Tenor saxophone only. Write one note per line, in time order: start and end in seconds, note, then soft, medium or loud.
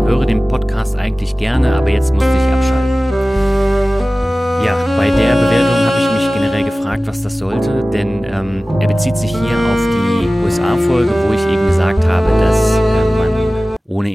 0.00 0.37 A3 medium
2.21 3.12 C4 medium
3.11 4.01 G3 medium
4.00 4.88 B3 medium
4.87 7.53 C#4 medium
9.34 10.22 A#3 medium
10.21 11.10 F3 medium
11.08 11.98 G3 medium
11.97 13.77 A3 medium